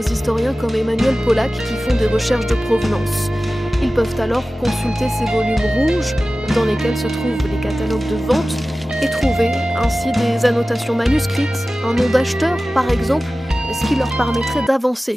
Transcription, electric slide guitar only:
X:1
M:12/8
L:1/8
Q:3/8=65
K:Fmix
V:1 name="Electric slide guitar"
_A2 z A2 B c B F4- | F2 z _a2 f e c _A F E2- | E4 z e f6 | B B _A G4 z b2 c' =b |]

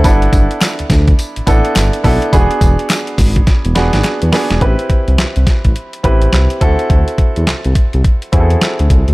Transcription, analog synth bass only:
X:1
M:4/4
L:1/16
Q:"Swing 16ths" 1/4=105
K:Ador
V:1 name="Analog synth bass" clef=bass
G,,,2 G,,, z2 D,, D,,2 z A,,, A,,, z G,,, z B,,, z | E,,, z E,,, z3 ^G,,,2 z E,,, E,,, G,,, z E,, z E,,, | A,,, z2 C,, C,, C,, z A,,, z2 A,,,2 C,, z D,, z | D,, z2 E,, C,, C,, z C,, z2 E,,2 z D,, C,, D,, |]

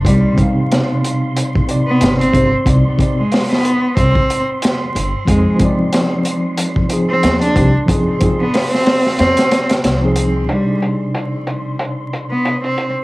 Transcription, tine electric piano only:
X:1
M:4/4
L:1/16
Q:"Swing 16ths" 1/4=92
K:Cm
V:1 name="Tine electric piano"
[C,CEd]2 [C,CEf]8 [C,CEd]4 [C,CEc] z | [C,CEd]2 [C,CEd] z12 z | [F,CEA]2 [F,CEd]8 [F,CEA]4 [F,CEG] z | [F,CEA]2 [F,CEA] z8 z2 [F,CEA]3 |
[C,DEd]16 |]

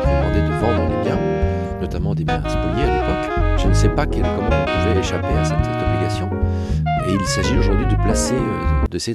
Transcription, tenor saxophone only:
X:1
M:4/4
L:1/8
Q:"Swing" 1/4=216
K:Ebm
V:1 name="Tenor saxophone"
D E2 F E D =C =G,- | =G,6 z2 | C E2 F G E2 F | E D E2 z2 ^G, =B, |
D E2 C B, D E E- | E6 z2 | z8 | z8 |]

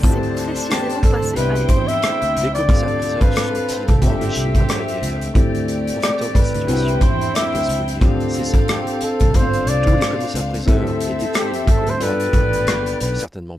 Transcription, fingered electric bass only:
X:1
M:4/4
L:1/16
Q:"Swing 16ths" 1/4=90
K:Ddor
V:1 name="Fingered electric bass" clef=bass
D,,4 z3 D,, C,,2 E,,2 z D,, _D,,2 | D,,4 z3 C,, G,,,2 C,,2 z2 _D,,2 | D,,4 z3 D,, C,,2 E,,2 z D,, _D,,2 | D,,4 z3 C,, G,,,2 C,,2 z2 _D,,2 |
D,,4 z3 D,, G,,2 A,,,2 G,,,2 B,,, z |]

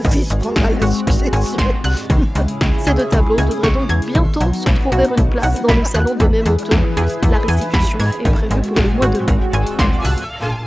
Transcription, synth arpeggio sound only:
X:1
M:4/4
L:1/8
Q:1/4=117
K:G#m
V:1 name="Synth arpeggio sound"
D, G, z F z g ^b f' | E, G, z G z g c' g' | D, F, z F z f b f' | E, G, z G z g b g' |
D, G, z F z g ^b f' |]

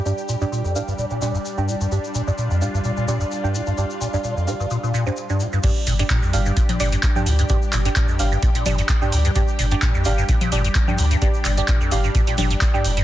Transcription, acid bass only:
X:1
M:4/4
L:1/16
Q:"Swing 16ths" 1/4=129
K:Gm
V:1 name="Acid bass" clef=bass
G,, z B,, G,, B,, F,, B,, G,, B,, B,, B,, G,, z G,, B,, G,, | G,, z B,, G,, B,, F,, B,, G,, B,, B,, B,, G,, z G,, B,, G,, | G,, z B,, G,, B,, F,, B,, G,, B,, B,, B,, G,, z G,, B,, G,, | G,, z B,, G,, B,, F,, B,, G,, B,, B,, B,, G,, z G,, B,, G,, |
G,, z B,, G,, B,, F,, B,, G,, B,, B,, B,, G,, z G,, B,, G,, | G,, z B,, G,, B,, F,, B,, G,, B,, B,, B,, G,, z G,, B,, G,, | G,, z B,, G,, B,, F,, B,, G,, B,, B,, B,, G,, z G,, B,, G,, |]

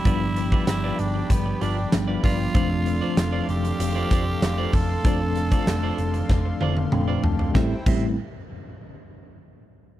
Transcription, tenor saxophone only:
X:1
M:4/4
L:1/8
Q:1/4=96
K:Am
V:1 name="Tenor saxophone"
E2 E D B, D z F- | F3 G4 A- | A6 z2 | z8 |]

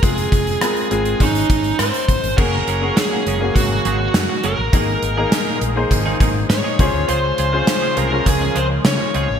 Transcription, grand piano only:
X:1
M:4/4
L:1/16
Q:1/4=102
K:Gblyd
V:1 name="Grand piano"
[A,CFA]3 z [A,CFB]2 [A,CFA]2 [A,DEA]6 z2 | [B,DGA]2 z [B,DGA]3 z [B,DGA]6 z3 | [B,EAB]2 z [B,EAB]3 z [B,EAc]6 z [DFAc]2- | [DFAc]2 z [DFAc]3 z [DFAB]6 z3 |]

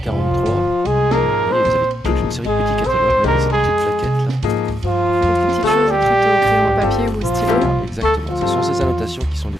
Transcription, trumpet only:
X:1
M:3/4
L:1/8
Q:"Swing" 1/4=151
K:Fdor
V:1 name="Trumpet"
F4 A B- | B c2 z3 | A2 c2 B A- | A3 z3 |
F4 =A G- | G4- G z | F3 z =A F- | F4 z2 |]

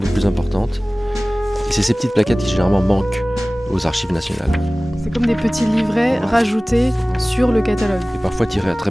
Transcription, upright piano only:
X:1
M:4/4
L:1/8
Q:"Swing" 1/4=54
K:Ebm
V:1 name="Upright piano"
[A,CEF]4 [G,A,=DF]4 | [G,B,Df]4- [G,B,Df] [DEG]3 |]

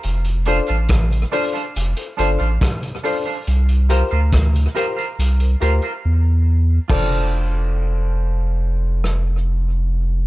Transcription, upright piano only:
X:1
M:4/4
L:1/16
Q:1/4=70
K:F
V:1 name="Upright piano"
z2 [DFAc] z3 [DFAc] z2 [Ac] [DFAc] z3 [DFAc] z | z2 [FGBc] z3 [FGBc] z2 [Bc] [FGBc] z4 z | [DFAc]16 |]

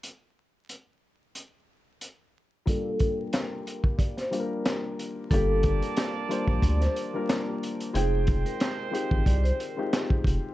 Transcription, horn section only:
X:1
M:4/4
L:1/8
Q:"Swing 16ths" 1/4=91
K:Gphr
V:1 name="Horn section"
z8 | [B,=Ad] z6 z | [B,d=a]6- [B,da] z | [A,cg]6- [A,cg] z |]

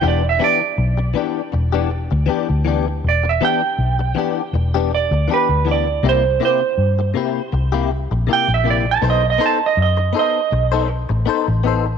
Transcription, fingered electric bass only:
X:1
M:4/4
L:1/16
Q:"Swing 16ths" 1/4=80
K:Em
V:1 name="Fingered electric bass" clef=bass
E,,,2 z2 B,,,2 z2 E,,,3 D,, z D,,3 | E,,,2 z2 B,,,2 z2 E,,,3 D,, z D,,3 | C,,2 z2 G,,2 z2 C,,3 _B,,, z B,,,3 | B,,,2 z2 F,,2 z2 B,,,3 A,,, z A,,,3 |]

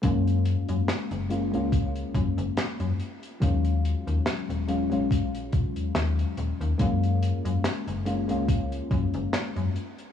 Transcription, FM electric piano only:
X:1
M:4/4
L:1/16
Q:"Swing 16ths" 1/4=71
K:Gb
V:1 name="FM electric piano"
[A,B,DF]6 [A,B,DF] [A,B,DF]6- [A,B,DF] z2 | [G,A,DF]6 [G,A,DF] [G,A,DF]8- [G,A,DF] | [A,B,DF]6 [A,B,DF] [A,B,DF]6- [A,B,DF] z2 |]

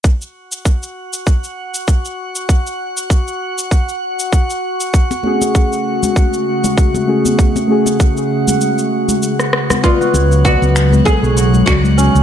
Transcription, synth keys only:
X:1
M:4/4
L:1/8
Q:"Swing 16ths" 1/4=98
K:none
V:1 name="Synth keys"
z8 | z8 | z [A,^C^F^G]6 [A,CFG]- | [A,^C^F^G] [A,CFG]4- [A,CFG] z2 |
z8 |]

